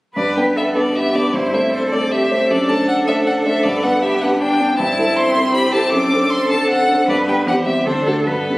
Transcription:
0.16 G2 B3 B4 D5
0.37 B3 D4 B4 G5
0.56 A4 E5
0.75 B3 D4 B4 D5
0.95 B3 G4 E5
1.15 B3 D4 B4 D5
1.33 G2 C4 E4 C5
1.53 A3 C4 C5 E5
1.73 A4 C5
1.92 A3 C4 C5 D5
2.12 C4 G4 E5
2.31 A3 C4 C5
2.50 F#2 D4 A4 D5
2.69 A3 D4 C5 A5
2.88 F#5
3.07 A3 D4 C5 E5
3.27 F#5
3.46 A3 D4 C5 E5
3.63 G2 B3 D5
3.83 B3 D4 B4 F#5
4.02 B3 G4 E5
4.21 B3 D4 B4 F#5
4.40 D4 G5
4.61 B3 D4 B4
4.77 G2 C4 E4 A5
4.98 C4 E4 A4
5.16 C6
5.36 C4 E4 A4
5.54 G4 B5
5.74 C4 E4 A4 A5
5.92 F#2 A4 D6
6.11 C4 D4 A4
6.30 C6
6.50 C4 D4 A4 A5
6.70 F#5
6.88 C4 D4 A4
7.08 G2 B3 B4 D5
7.27 B3 D4 G4 G5
7.46 E2 C4 G4 F#5
7.66 G3 C4 G4 E5
7.86 D2 D4 A4 C5
8.07 A3 D4 F#4 A4
8.27 G2 B3 A4 B4
8.49 B3 D4 G4

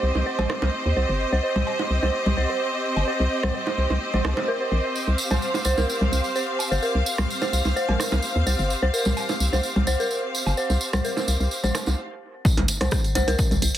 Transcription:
Already playing: C4 G4 C5 D#5
0.03 C2
0.15 C2, low bongo
0.26 C5
0.39 A#1 C5, cowbell, low conga
0.50 cross-stick, low bongo
0.62 C2, low bongo
0.86 D#2
0.97 C2 C5
1.09 G1
1.32 C2 C5
1.43 C5
1.56 C2, low conga
1.67 cowbell
1.79 low bongo
1.90 C2
2.03 C2 C5, low bongo
2.26 C2, low conga
2.37 C2 C5
2.50 C5
2.96 G1, cowbell
3.08 C5
3.20 C2
3.43 C2 C5, cross-stick, low conga
3.54 C5
3.67 low bongo
3.78 C2
3.90 C2, low bongo
4.14 A#1 C5, low conga
4.25 C2, cross-stick, cowbell, low bongo
4.37 C5, low bongo
4.48 A#4
4.61 C5
4.72 A#1
4.95 tambourine
5.07 C2
5.12 F5
5.18 tambourine
5.30 C2 C5, tambourine, cowbell, low conga
5.42 tambourine
5.54 tambourine, low bongo
5.65 C2 C5, tambourine
5.77 C2 A#4, tambourine, low bongo
5.90 tambourine
6.01 C2, low conga
6.12 C2, tambourine
6.24 tambourine
6.36 C5, tambourine
6.59 tambourine, cowbell
6.71 G1 C5, tambourine
6.82 A#4, tambourine
6.95 C2
7.06 tambourine
7.18 C2, cross-stick, tambourine, low conga
7.30 tambourine
7.42 C5, tambourine, low bongo
7.53 C2, tambourine
7.65 C2, tambourine, low bongo
7.76 C5, tambourine
7.89 A#1 A#4, cowbell, low conga
8.00 cross-stick, tambourine, low bongo
8.12 C2, tambourine, low bongo
8.22 tambourine
8.36 D#2
8.47 C2 C5, tambourine
8.59 G1, tambourine
8.70 tambourine
8.82 C2 C5
8.93 A#4, tambourine
9.05 C2, tambourine, low conga
9.17 tambourine, cowbell
9.29 tambourine, low bongo
9.40 C2, tambourine
9.53 C2 C5, tambourine, low bongo
9.63 tambourine
9.76 C2, low conga
9.87 C2 C5, tambourine
10.00 A#4, tambourine
10.11 tambourine
10.35 tambourine
10.46 G1, tambourine, cowbell
10.57 C5, tambourine
10.70 C2, tambourine
10.81 tambourine
10.93 C2 C5, cross-stick, tambourine, low conga
11.04 A#4, tambourine
11.17 tambourine, low bongo
11.28 C2, tambourine
11.40 C2, tambourine
11.51 tambourine
11.63 A#1 C5, tambourine, low conga
11.75 cross-stick, tambourine, cowbell, low bongo
11.86 C2, tambourine, low bongo
12.45 kick, tambourine
12.57 C2, closed hi-hat, low bongo
12.68 closed hi-hat, tambourine
12.81 C2 C5, cross-stick, closed hi-hat, tambourine, cowbell, low bongo, low conga
12.91 kick, cross-stick, tambourine
13.04 closed hi-hat, tambourine
13.15 C2 C5, closed hi-hat, tambourine, low bongo
13.28 C2 A#4, closed hi-hat, tambourine, low bongo
13.38 kick, tambourine
13.51 C2, closed hi-hat, tambourine, low conga
13.62 C2, closed hi-hat, tambourine
13.75 closed hi-hat

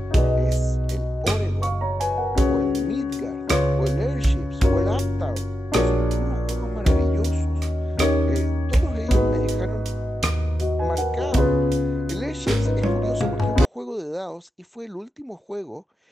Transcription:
Already playing: F#1 C#4 E4 F#4 A#4 C#5
0.11 B1 B2 D#4 F#4 G#4, kick, closed hi-hat
0.16 B4 D5
0.24 D#5
0.52 closed hi-hat
0.89 closed hi-hat
1.26 F#1, cross-stick, closed hi-hat
1.62 F5 C#6, closed hi-hat
1.81 C#5 A#5
2.00 B4 G#5, closed hi-hat
2.18 A#4 F#5
2.35 C#2 C#3 C#4 F#4 G#4 B4 C#5, kick, closed hi-hat
2.75 closed hi-hat
3.12 closed hi-hat
3.47 C#2 C#3 C#4 F4 G#4 B4 C#5, cross-stick, closed hi-hat
3.86 closed hi-hat
4.24 kick, closed hi-hat
4.60 F#1 C#4 F4 F#4 A#4, kick, closed hi-hat
4.65 C#5
4.99 closed hi-hat
5.36 closed hi-hat
5.72 A#1 A#2 D4 F#4 G#4 A#4 C#5, cross-stick, closed hi-hat
6.11 closed hi-hat
6.49 closed hi-hat
6.85 D#2 D#3 C#4 D#4 F#4 A#4 C#5, kick, closed hi-hat
7.24 closed hi-hat
7.62 cross-stick, closed hi-hat
7.97 D#2 D#3 C#4 D#4 G4 A#4 C#5, cross-stick, closed hi-hat
8.36 closed hi-hat
8.73 kick, closed hi-hat
9.08 G#1 G#2 B3 D#4 F#4, kick, closed hi-hat
9.13 G#4 B4
9.49 closed hi-hat
9.86 closed hi-hat
10.23 D#2, cross-stick, closed hi-hat
10.60 F#4 D#5, closed hi-hat
10.79 B4 G#5
10.97 A#4 F#5, closed hi-hat
11.18 F#4 D#5
11.32 C#2 C#3 B3 C#4 F4, kick, closed hi-hat
11.37 G#4 B4
11.72 closed hi-hat
12.09 closed hi-hat
12.47 G#1 C#4 A#4, snare
12.65 D#4 B4
12.83 F4 C#5, high tom
13.03 D#5
13.21 G#4 F5, mid tom
13.40 B4 G#5, floor tom
13.56 C#2 C#3 B3 C#4 F4, kick, crash
13.60 G#4

